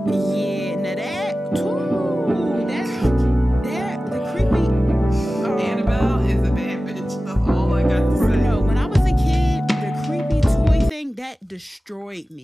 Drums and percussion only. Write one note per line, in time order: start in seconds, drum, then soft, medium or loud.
8.95 kick loud
8.95 closed hi-hat medium
9.33 closed hi-hat medium
9.69 finger snap loud
9.69 snare loud
9.69 closed hi-hat medium
10.04 closed hi-hat medium
10.31 closed hi-hat soft
10.43 kick medium
10.43 closed hi-hat medium
10.67 kick loud
10.80 closed hi-hat medium